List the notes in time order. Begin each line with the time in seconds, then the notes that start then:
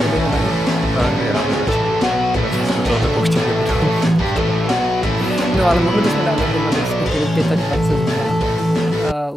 Already playing: C#4 C#5
0.00 A1 A2 E3 A3
0.16 A2 E3 A3, kick
0.32 A1 A2 E3 A3, kick, open hi-hat
0.49 A1 A2 E3 A3
0.66 A1 A2 E3 A3, snare, open hi-hat
0.82 A2 E3 A3, kick
0.99 G1 G2 D3 G3, kick, snare
1.16 G2 D3 G3
1.33 C#2 C#3 G#3 C#4, snare
1.50 C#2 C#3 G#3 C#4, snare
1.67 A1 A2 E3 A3 A4, kick, crash
2.00 B1 B2 F#3 B3 F#4 F#5, snare, crash
2.34 A1 A2 E3 A3 E4 E5, kick, crash
2.51 B1 B2 F#3 B3
2.60 C#4 C#5
2.68 snare, crash
2.85 A1 A2 E3 A3 B3 B4, kick, crash
3.02 D2 D3 A3 D4 A4, kick, crash
3.19 A1 A2 E3
3.35 A1 A2 E3 A3, snare, crash
3.69 B1 B2 F#3 B3, kick, crash
3.85 A1 A2 E3 A3
4.02 A1 A2 E3, snare, crash
4.19 G2 G3 D4 G4, kick
4.36 A1 A2 E3 A3 A4, kick, crash
4.69 B1 B2 F#3 B3 F#4 F#5, snare, crash
5.03 A1 A2 E3 A3 E4 E5, kick, crash
5.20 B1 B2 F#3 B3
5.30 D4 D5
5.37 snare, crash
5.54 A1 A2 E3 A3 C#4 C#5, kick
5.71 B1 B2 F#3 B3 E4 E5, kick, crash
6.04 D2 D3 A3 D4, snare, crash
6.38 A1 A2 E3 A3, kick, crash
6.72 B1 B2 F#3 B3, snare, crash
6.91 D4 D5
7.05 A1 A2 E3 A3 C#4 C#5, kick, crash
7.22 A2 E3, open hi-hat
7.39 A1 A2 E3, snare, open hi-hat
7.57 A2 E3 A3, open hi-hat
7.73 A1 A2 E3 A3 A4, kick, open hi-hat
7.90 A1 A2 E3, kick, open hi-hat
8.06 A1 A2 E3 A3, snare, open hi-hat
8.24 E1 A2 E3 A3 A4, open hi-hat
8.40 A1 A2 E3 A3, kick, open hi-hat
8.58 A1 A2 E3, open hi-hat
8.75 A2 E3, snare, open hi-hat
8.92 A1 A2 E3 A3, open hi-hat
9.09 A1 A2 E3, kick, open hi-hat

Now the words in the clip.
že by ho vedl? A já radši, radši se do tohohle pouštět nebudu. no ale mohli bychom dát dohromady skupinu 5 až 22. Uh,